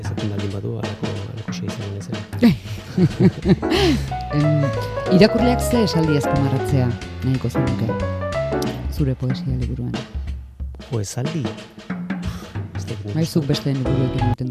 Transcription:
0.05 floor tom loud
0.18 snare loud
0.38 snare medium
0.50 hi-hat pedal medium
0.83 snare loud
1.03 snare loud
1.15 snare medium
1.15 hi-hat pedal medium
1.36 snare soft
1.48 high tom loud
1.68 snare loud
1.80 snare medium
1.80 hi-hat pedal medium
2.00 high tom medium
2.13 snare loud
2.33 floor tom loud
2.45 floor tom soft
2.45 hi-hat pedal medium
2.65 snare soft
2.78 snare medium
2.98 snare soft
3.10 snare medium
3.10 hi-hat pedal medium
3.30 snare soft
3.42 3.75 D2 medium
3.42 kick soft
3.42 ride medium
3.62 3.74 A3 medium
3.62 3.74 C#4 medium
3.62 3.75 E4 medium
3.62 3.75 F#4 medium
3.75 4.07 C#2 loud
3.75 kick soft
3.75 hi-hat pedal medium
3.75 ride medium
3.95 ride medium
4.08 4.40 B1 medium
4.08 4.29 F#5 medium
4.08 kick soft
4.08 ride medium
4.31 4.42 D5 medium
4.40 4.72 A1 medium
4.40 4.62 E5 medium
4.40 kick soft
4.40 hi-hat pedal medium
4.40 ride medium
4.63 4.74 C#5 medium
4.73 5.05 G#1 medium
4.73 4.95 B4 medium
4.73 kick soft
4.73 ride medium
4.96 5.07 C#5 medium
5.06 5.38 B1 medium
5.06 5.37 A#3 medium
5.06 5.37 B3 medium
5.06 5.37 D#4 medium
5.06 5.38 F#4 medium
5.06 5.27 D#5 medium
5.06 kick soft
5.06 hi-hat pedal medium
5.06 ride medium
5.26 5.40 E5 medium
5.26 ride medium
5.38 5.70 C#2 medium
5.38 5.56 G#3 medium
5.38 5.56 B3 medium
5.38 5.57 D#4 medium
5.38 5.57 G#4 medium
5.38 5.60 F5 loud
5.38 kick soft
5.38 ride medium
5.61 5.72 D#5 medium
5.71 6.03 F2 medium
5.71 5.92 B4 medium
5.71 kick soft
5.71 hi-hat pedal medium
5.71 ride medium
5.90 6.04 A4 medium
5.90 ride medium
6.03 6.35 F#2 medium
6.03 kick soft
6.03 ride medium
6.08 6.25 A#4 medium
6.23 6.35 G#3 medium
6.23 6.35 A#3 medium
6.23 6.35 C#4 medium
6.23 6.35 F4 medium
6.23 6.37 C5 loud
6.36 6.68 G#2 loud
6.36 kick soft
6.36 hi-hat pedal medium
6.36 ride medium
6.41 6.58 G#4 medium
6.47 snare soft
6.56 7.31 F#4 medium
6.56 snare soft
6.56 ride medium
6.68 7.00 F#2 medium
6.68 kick soft
6.68 ride medium
6.89 snare soft
7.01 7.33 F2 loud
7.01 kick soft
7.01 hi-hat pedal medium
7.01 ride medium
7.22 ride medium
7.34 7.66 E2 medium
7.34 kick soft
7.34 ride medium
7.55 7.66 G3 medium
7.55 7.66 B3 medium
7.55 7.66 C#4 medium
7.55 7.66 E4 medium
7.67 7.98 G2 loud
7.67 kick soft
7.67 hi-hat pedal medium
7.67 ride medium
7.89 8.00 B4 medium
8.00 8.31 F#2 medium
8.00 8.20 C#5 medium
8.00 kick soft
8.00 ride medium
8.21 8.32 D5 loud
8.32 8.63 C#2 medium
8.32 8.46 E5 loud
8.32 kick soft
8.32 hi-hat pedal medium
8.32 ride medium
8.52 8.63 A3 medium
8.52 8.63 C#4 medium
8.52 8.63 D4 medium
8.52 8.64 F#4 medium
8.52 ride medium
8.64 8.83 B1 medium
8.64 snare loud
8.85 kick medium
8.97 kick medium
8.97 hi-hat pedal medium
9.30 high tom loud
9.50 kick medium
9.62 kick medium
9.62 hi-hat pedal medium
9.94 snare loud
10.15 kick medium
10.27 kick medium
10.27 hi-hat pedal medium
10.60 kick medium
10.80 snare soft
10.92 hi-hat pedal medium
11.25 snare loud
11.45 snare loud
11.57 snare soft
11.57 hi-hat pedal medium
11.78 snare soft
11.90 high tom loud
12.10 high tom loud
12.22 snare soft
12.22 hi-hat pedal medium
12.42 snare medium
12.55 floor tom loud
12.75 floor tom loud
12.87 snare medium
12.87 hi-hat pedal medium
13.07 snare soft
13.20 snare soft
13.40 snare soft
13.53 snare loud
13.53 hi-hat pedal medium
13.73 snare medium
13.85 13.98 A1 medium
13.85 14.34 F#3 medium
13.85 14.34 B3 medium
13.85 14.34 C#4 medium
13.85 14.34 E4 medium
13.85 kick medium
13.85 crash medium
13.96 14.07 F#1 medium
14.07 14.17 E1 medium
14.18 14.34 G#1 loud
14.18 14.34 G#5 medium
14.18 kick soft
14.18 hi-hat pedal medium
14.18 ride medium

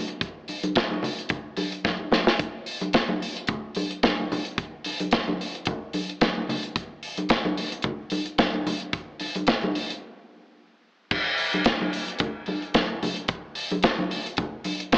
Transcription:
0.08 closed hi-hat soft
0.21 kick loud
0.21 closed hi-hat medium
0.48 open hi-hat medium
0.48 muted conga soft
0.63 closed hi-hat soft
0.63 high conga medium
0.75 kick loud
0.75 snare loud
0.75 closed hi-hat medium
0.91 high conga medium
1.03 open hi-hat medium
1.03 muted conga soft
1.03 low conga medium
1.19 closed hi-hat soft
1.29 kick loud
1.29 closed hi-hat medium
1.29 muted conga soft
1.29 low conga medium
1.57 open hi-hat medium
1.57 muted conga soft
1.57 high conga medium
1.72 closed hi-hat soft
1.84 kick loud
1.84 snare medium
1.84 muted conga soft
1.84 high conga medium
1.99 high conga medium
2.12 snare medium
2.12 muted conga soft
2.12 high conga medium
2.12 low conga medium
2.27 snare medium
2.39 kick medium
2.39 closed hi-hat medium
2.39 muted conga soft
2.66 open hi-hat medium
2.81 closed hi-hat soft
2.81 high conga medium
2.93 kick loud
2.93 snare loud
2.93 closed hi-hat medium
2.93 muted conga soft
3.09 high conga medium
3.22 open hi-hat medium
3.22 muted conga soft
3.37 closed hi-hat soft
3.47 kick loud
3.47 closed hi-hat medium
3.47 low conga medium
3.75 open hi-hat medium
3.75 muted conga soft
3.75 high conga medium
3.91 closed hi-hat soft
4.03 kick loud
4.03 snare loud
4.03 closed hi-hat medium
4.03 high conga medium
4.19 high conga medium
4.32 open hi-hat medium
4.32 muted conga soft
4.32 high conga medium
4.32 low conga medium
4.45 closed hi-hat soft
4.58 kick loud
4.58 closed hi-hat medium
4.84 open hi-hat medium
4.84 muted conga soft
5.00 closed hi-hat soft
5.00 high conga medium
5.11 kick loud
5.11 snare loud
5.11 closed hi-hat medium
5.28 high conga medium
5.41 open hi-hat medium
5.55 closed hi-hat soft
5.65 kick loud
5.65 closed hi-hat medium
5.65 muted conga soft
5.65 low conga medium
5.93 open hi-hat medium
5.93 high conga medium
6.09 closed hi-hat soft
6.21 kick loud
6.21 snare loud
6.21 closed hi-hat medium
6.21 high conga medium
6.37 high conga medium
6.49 open hi-hat medium
6.49 high conga medium
6.49 low conga medium
6.63 closed hi-hat soft
6.76 kick medium
6.76 closed hi-hat medium
7.03 open hi-hat medium
7.17 closed hi-hat soft
7.17 high conga medium
7.29 kick loud
7.29 snare loud
7.29 closed hi-hat medium
7.45 high conga medium
7.57 open hi-hat medium
7.57 muted conga soft
7.72 closed hi-hat soft
7.82 kick loud
7.82 closed hi-hat medium
7.82 muted conga soft
7.82 low conga medium
8.10 open hi-hat medium
8.10 high conga medium
8.26 closed hi-hat soft
8.38 kick loud
8.38 snare loud
8.38 closed hi-hat medium
8.38 muted conga soft
8.38 high conga medium
8.54 high conga medium
8.67 open hi-hat medium
8.67 muted conga soft
8.67 high conga medium
8.67 low conga medium
8.80 closed hi-hat soft
8.93 kick medium
8.93 closed hi-hat medium
9.20 open hi-hat medium
9.20 muted conga soft
9.35 closed hi-hat soft
9.35 high conga medium
9.47 kick loud
9.47 snare loud
9.47 closed hi-hat medium
9.63 high conga medium
9.75 open hi-hat medium
9.75 muted conga soft
9.90 closed hi-hat medium
11.11 kick loud
11.11 crash medium
11.11 muted conga soft
11.37 open hi-hat medium
11.53 closed hi-hat soft
11.53 high conga medium
11.64 kick loud
11.64 snare loud
11.64 closed hi-hat medium
11.64 muted conga soft
11.81 high conga medium
11.93 open hi-hat medium
12.08 closed hi-hat soft
12.19 kick loud
12.19 closed hi-hat medium
12.19 muted conga soft
12.19 low conga medium
12.46 open hi-hat medium
12.46 high conga medium
12.62 closed hi-hat soft
12.74 kick loud
12.74 snare loud
12.74 closed hi-hat medium
12.74 high conga medium
13.03 open hi-hat medium
13.03 muted conga soft
13.03 high conga medium
13.03 low conga medium
13.16 closed hi-hat soft
13.28 kick loud
13.28 closed hi-hat medium
13.55 open hi-hat medium
13.71 closed hi-hat soft
13.71 high conga medium
13.83 kick loud
13.83 snare loud
13.83 closed hi-hat medium
13.83 muted conga soft
13.99 high conga medium
14.11 open hi-hat medium
14.11 muted conga soft
14.26 closed hi-hat soft
14.37 kick loud
14.37 closed hi-hat medium
14.37 muted conga soft
14.37 low conga medium
14.64 open hi-hat medium
14.64 high conga medium
14.80 closed hi-hat medium
14.92 kick loud
14.92 snare loud
14.92 closed hi-hat medium
14.92 muted conga soft
14.92 high conga medium

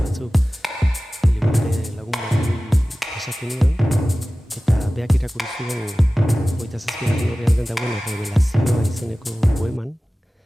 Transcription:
0.06 shaker soft
0.35 kick loud
0.35 shaker medium
0.53 shaker soft
0.65 finger snap medium
0.65 shaker soft
0.82 kick medium
0.95 shaker medium
1.13 shaker soft
1.24 kick loud
1.24 shaker soft
1.42 mid tom medium
1.54 mid tom medium
1.54 shaker medium
1.72 shaker soft
1.84 shaker soft
2.13 finger snap medium
2.13 shaker medium
2.31 mid tom medium
2.31 shaker soft
2.43 shaker soft
2.72 kick loud
2.72 shaker medium
2.91 shaker soft
3.02 finger snap medium
3.02 shaker soft
3.32 shaker medium
3.50 shaker soft
3.61 kick loud
3.61 shaker soft
3.79 mid tom medium
3.91 mid tom medium
3.91 shaker medium
4.09 shaker soft
4.21 shaker soft
4.51 shaker medium
4.68 kick loud
4.68 mid tom medium
4.68 shaker soft
4.81 shaker soft
5.10 kick loud
5.10 shaker medium
5.28 shaker soft
5.40 finger snap medium
5.40 shaker soft
5.70 shaker medium
5.88 shaker soft
5.99 kick loud
5.99 shaker soft
6.17 mid tom medium
6.29 mid tom medium
6.29 shaker medium
6.47 shaker soft
6.59 shaker soft
6.88 finger snap medium
6.88 shaker medium
7.06 mid tom medium
7.06 shaker soft
7.18 shaker soft
7.47 kick loud
7.47 shaker medium
7.66 shaker soft
7.77 finger snap medium
7.77 shaker soft
8.08 shaker medium
8.25 shaker soft
8.36 kick loud
8.36 shaker soft
8.54 mid tom medium
8.66 mid tom medium
8.66 shaker medium
8.85 shaker soft
8.96 shaker soft
9.26 shaker medium
9.43 kick loud
9.43 mid tom medium
9.43 shaker soft
9.56 shaker soft

